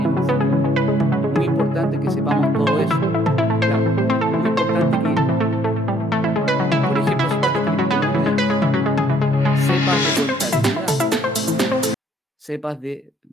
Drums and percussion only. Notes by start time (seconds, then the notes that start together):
1.00 mid tom
1.36 mid tom
2.91 mid tom
3.26 mid tom
4.81 mid tom
5.17 mid tom
6.72 mid tom
7.07 mid tom
8.62 mid tom
8.98 mid tom
10.17 snare, shaker
10.40 open hi-hat, shaker
10.53 mid tom, shaker
10.64 snare, shaker
10.88 open hi-hat, mid tom, shaker
11.00 shaker
11.12 snare, shaker
11.36 open hi-hat, shaker
11.48 shaker
11.59 snare, shaker
11.83 open hi-hat, shaker